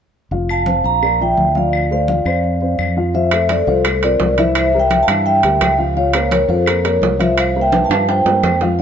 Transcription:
0.31 F1 F3 F4 F5, high conga
0.49 F5 A5, high conga, claves
0.66 C4 C5, high conga
0.84 A#1 F5 A#5
1.02 A#3 A#4 D5, high conga, claves
1.20 F3 F4 D5 E5 G5, high conga
1.37 D2, high conga
1.55 F3 F4 D5 F5, high conga
1.73 high conga, claves
1.91 A3 A4 C5 D5 F5, high conga
2.08 F3 F4 F5, high conga
2.25 F2 C4 C5, high conga, claves
2.44 high conga
2.61 C4 C5, high conga
2.79 F2, high conga, claves
2.97 F3 F4 F5
3.14 F3 F4 C5 E5 F5, high conga
3.31 A3 A4 C5, high conga, high timbale, claves
3.49 A4 D5, high conga, high timbale, low timbale
3.67 C2 F3 F4 A4 C5 F5
3.85 A3 A4 C5, high conga, high timbale, claves
4.03 C4 F4 A#4 C5 D5, high conga, high timbale
4.20 C2, high conga, low timbale
4.38 E3 E4 C5 E5, high conga, high timbale
4.55 C5 E5, high conga, high timbale, claves
4.73 G3 G4 A#4, high conga
4.79 E5 G5
4.91 high conga, high timbale, low timbale
5.03 F5 A5
5.08 G2 E3 E4 E5, high conga, high timbale, claves
5.26 E5 G5, high conga
5.43 D2 G3 G4 A#4, high conga, high timbale
5.61 C#2, high conga, high timbale, low timbale, claves
5.78 F3 F4 F5
5.96 F3 F4 C#5 F5, high conga
6.13 A#3 A#4 C5, high conga, high timbale, claves
6.31 A#4 C#5, high conga, high timbale, low timbale
6.48 F2 F3 F4 A4 C5 F5
6.66 A#3 A#4 C5, high conga, high timbale, claves
6.84 A#3 A#4 C#5, high conga, high timbale
7.02 C2, high conga, low timbale
7.19 F3 F4 C5 E5 F5, high conga, high timbale
7.37 C5 F5, high conga, high timbale, claves
7.55 A#3 A#4 C5, high conga
7.61 E5 G5
7.72 high conga, high timbale
7.85 F5 A5
7.90 G2 F3 F4 F5, high conga, high timbale, claves
8.08 C5 G5, high conga, high timbale
8.25 G2 A#3 A#4 C5, high conga, low timbale
8.43 F2, high conga, low timbale, claves
8.61 F3 F4 F5, high conga, low timbale

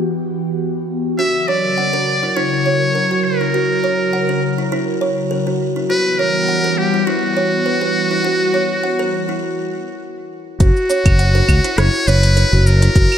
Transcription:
Already playing: E3 B3 F#4 G4
1.19 C#3 F#3 F#4 A#4 E5
1.48 C#5 D5
1.78 F#5
1.93 A#4
2.23 E4
2.36 E4 C#5
2.66 C#5
2.95 A#4
3.11 F#4
3.24 A#4
3.41 E4
3.54 F#4
3.84 C#5
4.13 F#5
4.29 A#4
4.58 E4
4.72 E4
5.01 C#5
5.31 A#4
5.47 F#4
5.76 E4
5.89 E3 G3 B3 F#4 B4 F#5
6.19 A#4 C#5
6.48 F#5
6.64 A#4
6.78 G4
6.94 E4
7.07 E4 F#4
7.37 C#5
7.66 B4
7.81 G4
8.11 E4
8.25 F#4
8.54 C#5
8.83 F#5
8.99 A#4
9.29 E4
10.60 F#1 F#4, kick, closed hi-hat, shaker
10.76 shaker
10.90 C#5, shaker
11.06 F#1, kick, closed hi-hat, claves, shaker
11.19 F#5, closed hi-hat, shaker
11.35 A#4, shaker
11.49 C#2, kick, claves, shaker
11.64 E4, closed hi-hat, shaker
11.78 F#1 E4 C#5, cross-stick, closed hi-hat, shaker
11.94 shaker
12.07 F#1 B4 C#5, shaker
12.23 closed hi-hat, shaker
12.37 A#4, closed hi-hat, shaker
12.53 F#1 F#4, shaker
12.66 A#4, shaker
12.82 E4, closed hi-hat, shaker
12.96 F#1 F#4, kick, closed hi-hat, shaker
13.12 claves, shaker

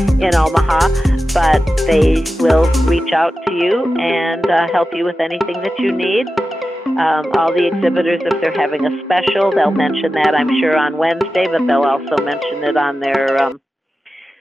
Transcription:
0.08 E1 C4, kick, cabasa
0.22 E4
0.32 A1, open hi-hat, cabasa
0.46 C5, cabasa
0.57 E1 G4, kick, cross-stick, cabasa
0.70 C5, cabasa
0.81 E1 G4, open hi-hat, cabasa
0.95 cabasa
1.05 E1 C4, kick, cabasa
1.19 cabasa
1.29 open hi-hat, cabasa
1.43 C5, cabasa
1.54 kick, cross-stick, cabasa
1.67 C5, kick, cabasa
1.78 G4, open hi-hat, cabasa
1.91 G3, cabasa
2.02 C4, kick, cabasa
2.15 E4, cabasa
2.26 open hi-hat, cabasa
2.40 B3, cabasa
2.50 B1 G4, cross-stick, cabasa
2.64 C5, cabasa
2.74 C4, open hi-hat, cabasa
2.88 cross-stick, cabasa
2.98 E4
3.36 E5
3.47 cross-stick
3.61 E5
3.71 B4
3.85 B3
3.95 E4
4.09 G4
4.33 E5
4.44 B4, cross-stick
4.58 E5
4.68 B4
4.92 E4
5.30 E5
5.41 cross-stick
5.54 E5
5.65 B4
5.79 B3
5.89 E4
6.03 G4
6.27 E5
6.38 B4, cross-stick
6.51 E5
6.62 B4
6.86 C4
7.24 C5
7.34 cross-stick
7.48 C5
7.58 G4
7.72 G3
7.82 C4
7.96 E4
8.20 C5
8.31 G4, cross-stick
8.45 C5
8.55 G4
8.79 C4
9.17 C5
9.27 cross-stick
9.41 C5
9.52 G4
9.65 G3
9.76 C4
9.89 E4
10.14 G4
10.24 G4, cross-stick
10.38 B3
10.48 C4
10.73 E4
11.10 E5
11.21 cross-stick
11.35 E5
11.45 B4
11.59 B3
11.69 E4
11.83 G4
12.07 E5
12.18 B4, cross-stick
12.31 E5
12.42 B4
12.66 E4
13.04 E5
13.14 cross-stick
13.28 E5
13.38 B4

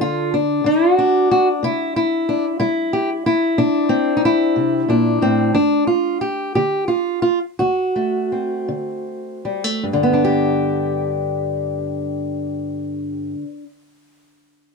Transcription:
Already playing: D2 D3 A4
0.01 F4
0.34 D4
0.64 D3 F#4
0.98 D4
1.31 F#4
1.63 C3 E4
1.96 E4
2.29 D4
2.60 G3 E4
2.93 G4
3.26 E4
3.58 C3 D4
3.89 C4
4.17 D#4
4.25 E4
4.56 C3
4.88 A#2 D4
5.21 A2 C4
5.55 G2 D4
5.87 F4
6.21 G4
6.55 D3 G4
6.88 F4
7.22 F4
7.59 D2 F#4
7.96 A3
8.32 C4
8.68 D3
9.45 G3
9.64 A3
9.83 G2
9.93 D3
10.03 B3
10.13 D4
10.25 G4

